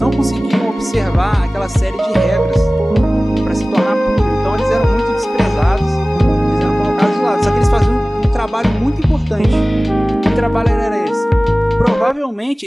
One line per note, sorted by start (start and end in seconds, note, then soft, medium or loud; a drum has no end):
0.00 0.39 A#1 medium
0.00 2.89 G#3 medium
0.00 2.92 C4 medium
0.00 2.94 C#4 medium
0.00 2.97 F4 medium
0.00 2.80 G#4 medium
0.00 2.94 A#4 medium
0.00 2.94 F5 medium
0.00 9.42 A#5 medium
0.00 2.94 C#6 medium
0.12 closed hi-hat medium
0.36 closed hi-hat soft
0.50 snare loud
0.50 closed hi-hat loud
0.94 1.94 G#1 medium
0.94 closed hi-hat medium
1.15 kick loud
1.33 kick loud
1.33 closed hi-hat medium
1.74 kick medium
1.74 closed hi-hat medium
1.99 2.15 D#5 medium
1.99 closed hi-hat soft
2.14 2.49 A#1 medium
2.14 2.38 C#5 medium
2.14 snare loud
2.14 closed hi-hat medium
2.39 2.77 A#4 medium
2.53 2.90 D#2 medium
2.53 kick medium
2.53 closed hi-hat medium
2.80 3.18 G#4 medium
2.90 6.14 G#3 medium
2.95 3.64 G#1 medium
2.95 6.16 A#3 medium
2.95 9.41 C5 medium
2.95 6.18 G5 medium
2.95 9.41 D#6 medium
2.95 kick loud
2.95 closed hi-hat medium
2.99 6.18 C4 medium
3.03 6.20 D#4 medium
3.37 closed hi-hat medium
3.61 closed hi-hat soft
3.75 4.21 C5 loud
3.75 snare loud
3.75 closed hi-hat medium
4.18 5.18 G1 medium
4.18 4.61 G#4 loud
4.18 kick medium
4.18 closed hi-hat medium
4.58 4.84 C5 loud
4.58 closed hi-hat medium
4.83 5.25 A#4 medium
4.83 kick medium
4.99 closed hi-hat medium
5.23 5.66 G#4 medium
5.23 closed hi-hat soft
5.39 5.73 G#1 medium
5.39 snare loud
5.39 closed hi-hat medium
5.63 6.04 G4 medium
5.63 kick medium
5.77 6.14 D#2 medium
5.77 closed hi-hat medium
6.05 9.02 G#4 loud
6.16 9.39 F3 medium
6.20 6.88 G#1 loud
6.20 9.41 A#3 medium
6.20 9.42 F5 medium
6.20 kick loud
6.20 closed hi-hat medium
6.24 9.43 C4 medium
6.28 9.45 D#4 medium
6.61 closed hi-hat medium
6.85 closed hi-hat soft
6.99 snare loud
6.99 closed hi-hat medium
7.42 8.42 G1 medium
7.42 snare soft
7.42 closed hi-hat medium
7.63 kick medium
7.82 kick medium
7.82 closed hi-hat medium
8.23 kick medium
8.23 closed hi-hat medium
8.48 closed hi-hat soft
8.63 8.98 G#1 medium
8.63 snare loud
8.63 closed hi-hat medium
9.02 9.38 D#2 medium
9.02 kick medium
9.02 open hi-hat soft
9.27 closed hi-hat soft
9.40 12.11 G#3 medium
9.44 10.12 G#1 loud
9.44 12.11 A#3 medium
9.44 kick loud
9.44 closed hi-hat medium
9.44 crash medium
9.48 12.11 C4 medium
9.53 12.11 D#4 medium
9.85 10.30 G4 medium
9.85 closed hi-hat medium
10.09 closed hi-hat soft
10.23 10.59 G1 medium
10.23 snare loud
10.23 closed hi-hat medium
10.29 10.68 A#4 medium
10.66 11.10 G#4 medium
10.66 kick loud
10.66 closed hi-hat medium
11.07 11.89 A#4 loud
11.07 closed hi-hat medium
11.32 kick medium
11.47 11.81 G#1 medium
11.47 closed hi-hat medium
11.71 closed hi-hat soft
11.86 12.11 C5 loud
11.86 snare loud
11.86 closed hi-hat medium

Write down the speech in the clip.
não conseguiam observar aquela série de regras para se tornar puro. Então eles eram muito desprezados, eles eram colocados de lado. Só que eles faziam um, um trabalho muito importante. Que trabalho era esse? Provavelmente